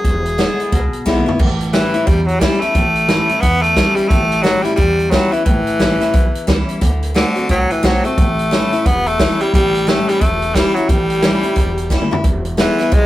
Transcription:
Already playing: tenor saxophone G#4
0.04 upright bass E1, steel-string acoustic guitar E2, kick, closed hi-hat
0.26 closed hi-hat
0.38 steel-string acoustic guitar D3 G#3 B3 E4, snare, closed hi-hat
0.60 muted upright bass stroke, closed hi-hat
0.72 upright bass C#2, steel-string acoustic guitar B2, kick, closed hi-hat
0.93 muted upright bass stroke, closed hi-hat
1.06 upright bass B1, steel-string acoustic guitar D3 G#3 B3 E4, kick, snare
1.18 mid tom
1.26 steel-string acoustic guitar B3 E4, floor tom
1.39 upright bass A1, steel-string acoustic guitar A2, kick, crash
1.61 closed hi-hat
1.73 steel-string acoustic guitar E3 G3 C#4 E4, tenor saxophone E3, snare, closed hi-hat
1.94 steel-string acoustic guitar C#4 E4, muted upright bass stroke, closed hi-hat
2.06 steel-string acoustic guitar E2, upright bass E2, tenor saxophone G3, kick, closed hi-hat
2.23 tenor saxophone G3
2.27 tenor saxophone F#3, closed hi-hat
2.40 steel-string acoustic guitar E3 G3 C#4 E4, tenor saxophone G3, kick, snare, closed hi-hat
2.60 tenor saxophone A3, steel-string acoustic guitar C#4 E4, muted upright bass stroke, closed hi-hat
2.75 upright bass A1, steel-string acoustic guitar A2, kick, closed hi-hat
2.96 closed hi-hat
3.09 steel-string acoustic guitar E3 G3 C#4 E4, snare, closed hi-hat
3.29 steel-string acoustic guitar C#4 E4, muted upright bass stroke, closed hi-hat
3.41 steel-string acoustic guitar E2, upright bass E2, tenor saxophone B3, kick, closed hi-hat
3.62 tenor saxophone A3, closed hi-hat
3.76 steel-string acoustic guitar E3 G3 C#4 E4, kick, snare, closed hi-hat
3.95 tenor saxophone G3, muted upright bass stroke, closed hi-hat
4.08 upright bass A1, steel-string acoustic guitar A2, tenor saxophone A3, kick, closed hi-hat
4.31 closed hi-hat
4.43 steel-string acoustic guitar E3 G3 C#4 E4, tenor saxophone F#3, snare, closed hi-hat
4.63 tenor saxophone G3, steel-string acoustic guitar C#4 E4, muted upright bass stroke, closed hi-hat
4.76 steel-string acoustic guitar E2, upright bass E2, tenor saxophone G3, kick, closed hi-hat
4.99 closed hi-hat
5.11 steel-string acoustic guitar E3 G3 C#4 E4, tenor saxophone F#3, kick, snare, closed hi-hat
5.32 tenor saxophone E3, steel-string acoustic guitar C#4 E4, muted upright bass stroke, closed hi-hat
5.45 upright bass A1, steel-string acoustic guitar A2, tenor saxophone E3, kick, closed hi-hat
5.66 muted upright bass stroke, closed hi-hat
5.79 upright bass A1, steel-string acoustic guitar E3 G3 C#4 E4, snare, closed hi-hat
6.00 steel-string acoustic guitar C#4 E4, muted upright bass stroke, snare, closed hi-hat
6.14 upright bass B1, steel-string acoustic guitar E2, kick, closed hi-hat
6.35 closed hi-hat
6.47 upright bass C#2, steel-string acoustic guitar E3 G3 C#4 E4, kick, snare, closed hi-hat
6.69 closed hi-hat
6.81 upright bass D2, steel-string acoustic guitar D3, kick, closed hi-hat
7.03 closed hi-hat
7.14 steel-string acoustic guitar D3 A3 C4 F#4, tenor saxophone D3, snare, closed hi-hat
7.36 steel-string acoustic guitar C4 F#4, muted upright bass stroke, closed hi-hat
7.49 upright bass C2, steel-string acoustic guitar A2, tenor saxophone F#3, kick, closed hi-hat
7.70 tenor saxophone E3, closed hi-hat
7.83 upright bass B1, steel-string acoustic guitar D3 A3 C4 F#4, tenor saxophone F#3, kick, snare, closed hi-hat
8.04 tenor saxophone A3, steel-string acoustic guitar C4 F#4, closed hi-hat
8.18 upright bass A1, steel-string acoustic guitar A2, kick, closed hi-hat
8.39 closed hi-hat
8.51 steel-string acoustic guitar E3 G3 C#4 E4, snare, closed hi-hat
8.72 steel-string acoustic guitar C#4 E4, muted upright bass stroke, closed hi-hat
8.86 upright bass E1, steel-string acoustic guitar E2, tenor saxophone B3, kick, closed hi-hat
9.06 tenor saxophone A3, closed hi-hat
9.19 steel-string acoustic guitar E3 G3 C#4 E4, kick, snare, closed hi-hat
9.40 tenor saxophone G3, steel-string acoustic guitar C#4 E4, muted upright bass stroke, closed hi-hat
9.54 upright bass A1, steel-string acoustic guitar A2, tenor saxophone G3, kick, closed hi-hat
9.75 closed hi-hat
9.87 steel-string acoustic guitar E3 G3 C#4 E4, tenor saxophone A3, snare, closed hi-hat
10.08 tenor saxophone G3, muted upright bass stroke, snare, closed hi-hat
10.21 upright bass E1, steel-string acoustic guitar E2, tenor saxophone A3, kick, closed hi-hat
10.42 closed hi-hat
10.55 steel-string acoustic guitar E3 G3 C#4 E4, tenor saxophone G3, kick, snare, closed hi-hat
10.75 tenor saxophone F#3, steel-string acoustic guitar C#4 E4, muted upright bass stroke, closed hi-hat
10.89 upright bass A1, steel-string acoustic guitar A2, tenor saxophone G3, kick, closed hi-hat
11.10 closed hi-hat
11.22 steel-string acoustic guitar E3 G3 C#4 E4, snare, closed hi-hat
11.43 steel-string acoustic guitar C#4 E4, muted upright bass stroke, closed hi-hat
11.56 upright bass E1, steel-string acoustic guitar E2, kick, closed hi-hat
11.77 closed hi-hat
11.90 steel-string acoustic guitar E3 G3 C#4 E4, kick, snare
12.02 mid tom
12.11 steel-string acoustic guitar C#4 E4, muted upright bass stroke, floor tom
12.24 upright bass E1, steel-string acoustic guitar E2, kick, closed hi-hat
12.45 closed hi-hat
12.57 steel-string acoustic guitar D3 G#3 B3 E4, tenor saxophone E3, snare, closed hi-hat
12.79 steel-string acoustic guitar B3 E4, muted upright bass stroke, snare, closed hi-hat
12.92 upright bass B1, steel-string acoustic guitar B2, tenor saxophone G#3, kick, closed hi-hat

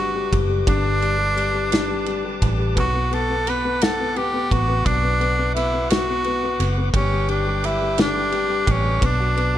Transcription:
Already playing: fingered electric bass G1, felt piano D4, tenor saxophone F#4, tonewheel organ B4 D6
0.00 felt piano G3
0.15 felt piano G3
0.32 fingered electric bass F#1, felt piano G3, kick, ride
0.49 felt piano G3
0.67 fingered electric bass G1, felt piano D3, tenor saxophone D4, tonewheel organ A5, kick, ride
0.84 felt piano G3
1.02 felt piano G3, ride
1.18 felt piano G3
1.36 felt piano G3, ride
1.54 felt piano G3
1.72 felt piano D4, snare, ride
1.90 felt piano G3
2.06 felt piano G3, ride
2.25 felt piano G3
2.42 fingered electric bass A1, felt piano G3, kick, ride
2.58 felt piano G3
2.76 fingered electric bass B1, felt piano B3, tenor saxophone F#4, tonewheel organ F#5, kick, ride
2.94 felt piano B3
3.11 felt piano B3, tenor saxophone A4, ride
3.30 felt piano B3
3.47 felt piano B3, tenor saxophone B4, ride
3.65 felt piano B3
3.82 tenor saxophone A4, felt piano F#5, snare, ride
4.00 felt piano B3
4.16 felt piano B3, tenor saxophone G4, ride
4.34 felt piano B3
4.51 fingered electric bass A1, felt piano B3, tenor saxophone F#4, kick, ride
4.68 felt piano B3
4.86 fingered electric bass B1, felt piano F#3, tenor saxophone D4, kick, ride
5.03 felt piano B3
5.21 felt piano B3, ride
5.39 felt piano B3
5.55 felt piano B3, tenor saxophone E4, ride
5.74 felt piano B3
5.90 tenor saxophone F#4, felt piano F#4, snare, ride
6.09 felt piano B3
6.24 felt piano B3, ride
6.43 felt piano B3
6.60 fingered electric bass F#1, felt piano B3, ride
6.78 felt piano B3
6.93 fingered electric bass G1, felt piano G3, tenor saxophone C#4, tonewheel organ B4 G5 D6, kick, ride
7.12 felt piano G3
7.29 felt piano G3, tenor saxophone D4, ride
7.47 felt piano G3
7.64 felt piano G3, tenor saxophone E4, ride
7.82 felt piano G3
7.98 felt piano D3, tenor saxophone D4, snare, ride
8.15 felt piano G3
8.31 felt piano G3, ride
8.48 felt piano G3
8.66 fingered electric bass A1, felt piano G3, kick, ride
8.71 tenor saxophone C#4
8.84 felt piano G3
9.01 fingered electric bass B1, felt piano B3, tonewheel organ A5, kick, ride
9.05 tenor saxophone D4
9.19 felt piano F#4
9.37 felt piano B3, ride

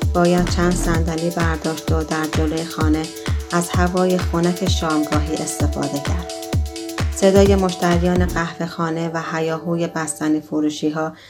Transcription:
Already playing: ambient pad E4 A4 D5 G5
0.02 kick, closed hi-hat, cabasa
0.15 closed hi-hat, cabasa
0.25 open hi-hat
0.38 wobble bass E1, closed hi-hat, cabasa
0.48 kick, clap, open hi-hat, cabasa
0.62 cabasa
0.71 wobble bass E1, open hi-hat
0.84 closed hi-hat, cabasa
0.94 kick, closed hi-hat, cabasa
1.07 closed hi-hat, cabasa
1.18 open hi-hat
1.31 cabasa
1.41 kick, clap, closed hi-hat, cabasa
1.54 closed hi-hat, cabasa
1.64 open hi-hat
1.77 closed hi-hat, cabasa
1.88 kick, closed hi-hat, cabasa
1.96 ambient pad F#5
2.01 closed hi-hat, cabasa
2.11 open hi-hat
2.24 closed hi-hat, cabasa
2.34 kick, clap, closed hi-hat, cabasa
2.47 cabasa
2.57 open hi-hat
2.70 closed hi-hat, cabasa
2.80 ambient pad E5, kick, closed hi-hat, cabasa
2.94 closed hi-hat, cabasa
3.04 open hi-hat
3.16 cabasa
3.27 kick, clap, closed hi-hat, cabasa
3.40 closed hi-hat, cabasa
3.50 open hi-hat
3.63 closed hi-hat, cabasa
3.73 kick, closed hi-hat, cabasa
3.86 closed hi-hat, cabasa
3.97 open hi-hat
4.10 closed hi-hat, cabasa
4.20 kick, clap, open hi-hat, cabasa
4.34 cabasa
4.43 open hi-hat
4.56 closed hi-hat, cabasa
4.66 kick, closed hi-hat, cabasa
4.80 closed hi-hat, cabasa
4.90 open hi-hat
5.03 cabasa
5.13 kick, clap, closed hi-hat, cabasa
5.26 closed hi-hat, cabasa
5.37 open hi-hat
5.49 closed hi-hat, cabasa
5.60 kick, closed hi-hat, cabasa
5.72 closed hi-hat, cabasa
5.83 open hi-hat
5.96 closed hi-hat, cabasa
6.06 kick, clap, closed hi-hat, cabasa
6.19 cabasa
6.30 open hi-hat
6.42 closed hi-hat, cabasa
6.53 kick, closed hi-hat, cabasa
6.66 closed hi-hat, cabasa
6.76 open hi-hat
6.89 closed hi-hat, cabasa
6.99 kick, clap, closed hi-hat, cabasa
7.12 closed hi-hat, cabasa
7.22 open hi-hat
7.35 kick, closed hi-hat, cabasa
7.45 kick, closed hi-hat, cabasa
7.58 closed hi-hat, cabasa
7.69 open hi-hat
7.82 closed hi-hat, cabasa
7.92 kick, clap, open hi-hat, cabasa
8.05 closed hi-hat, cabasa
8.16 wobble bass E1, ambient pad E4, kick
8.23 ambient pad A4
8.29 cabasa
8.54 ambient pad D5
8.60 ambient pad G5

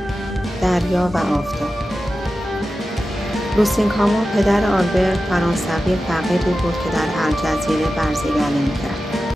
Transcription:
Already playing: transistor combo organ G4
0.09 overdriven electric guitar G2 G3, kick, open hi-hat
0.29 overdriven electric guitar G2
0.36 kick
0.43 overdriven electric guitar A#2, snare, open hi-hat
0.47 overdriven electric guitar A#3
0.63 kick
0.80 overdriven electric guitar D3 D4, kick, open hi-hat
1.01 overdriven electric guitar G2
1.14 transistor combo organ C#5, open hi-hat
1.18 overdriven electric guitar G2 G3, transistor combo organ D5, snare
1.35 kick
1.53 overdriven electric guitar A#2 A#3, kick, open hi-hat
1.81 kick
1.89 overdriven electric guitar C#3 C#4, transistor combo organ C5, snare, open hi-hat
2.08 transistor combo organ G4, kick
2.25 overdriven electric guitar G2 G3, transistor combo organ A#4, kick, snare
2.44 transistor combo organ G4
2.62 overdriven electric guitar C#3 C#4, snare
2.79 overdriven electric guitar A#2 A#3, snare
2.96 overdriven electric guitar G2 D3 G3 A#3 D4, kick, crash
3.16 overdriven electric guitar G2 D3 G3 A#3 D4
3.32 overdriven electric guitar G2 D3 G3 A#3 D4, transistor combo organ A#4, snare, crash
3.51 overdriven electric guitar G2 D3 G3 A#3 D4, kick
3.64 transistor combo organ C5
3.69 overdriven electric guitar G2 D3 G3 A#3 D4, kick, crash
3.87 overdriven electric guitar G2 D3 G3 A#3 D4
3.99 transistor combo organ A#4
4.06 overdriven electric guitar G2 D3 G3 A#3 D4, snare, crash
4.23 overdriven electric guitar G2 D3 G3 A#3 D4, transistor combo organ G4
4.42 overdriven electric guitar G2 D3 G3 A#3 D4, transistor combo organ G4, kick, crash
4.59 overdriven electric guitar G2 D3 G3 A#3 D4
4.77 overdriven electric guitar G2 D3 G3 A#3 D4, snare, crash
4.95 overdriven electric guitar G2 D3 G3 A#3 D4, kick
5.13 overdriven electric guitar G2 D3 G3 A#3 D4, kick, crash
5.31 overdriven electric guitar G2 D3 G3 A#3 D4
5.49 overdriven electric guitar G2 D3 G3 A#3 D4, crash
5.54 snare
5.67 overdriven electric guitar G2 D3 G3 A#3 D4
5.78 kick
5.86 overdriven electric guitar F2 C3 F3 A3 C4, kick, crash
6.03 overdriven electric guitar F2 C3 F3 A3 C4
6.21 overdriven electric guitar F2 C3 F3 A3 C4, transistor combo organ A4, snare, crash
6.40 overdriven electric guitar F2 C3 F3 A3 C4, kick
6.52 transistor combo organ C5
6.57 overdriven electric guitar F2 C3 F3 A3 C4, kick, crash
6.72 overdriven electric guitar F2 C3 F3 A3, transistor combo organ C5
6.76 overdriven electric guitar C4
6.89 overdriven electric guitar F2 C3, transistor combo organ A4
6.93 overdriven electric guitar F3 A3 C4, snare, crash
7.10 overdriven electric guitar F2 C3 F3 A3 C4, transistor combo organ C5
7.29 overdriven electric guitar A#2 F3 A#3 D4, transistor combo organ D5, kick, crash
7.47 overdriven electric guitar A#2 F3 A#3 D4
7.66 overdriven electric guitar A#2 F3 A#3 D4, snare, crash
7.85 overdriven electric guitar A#2 F3 A#3 D4, kick
8.01 overdriven electric guitar A#2 F3 A#3 D4, kick, crash
8.21 overdriven electric guitar A#2 F3 A#3 D4
8.38 overdriven electric guitar A#2 F3 A#3 D4, snare, crash
8.57 overdriven electric guitar A#2 F3 A#3 D4
8.67 kick
8.75 overdriven electric guitar G2 D3 G3 A#3 D4, kick, crash
8.93 overdriven electric guitar G2 D3 G3 A#3 D4
9.11 overdriven electric guitar G2 D3 G3 A#3 D4, transistor combo organ A#4, snare, crash
9.29 overdriven electric guitar G2 D3 G3 A#3 D4, kick

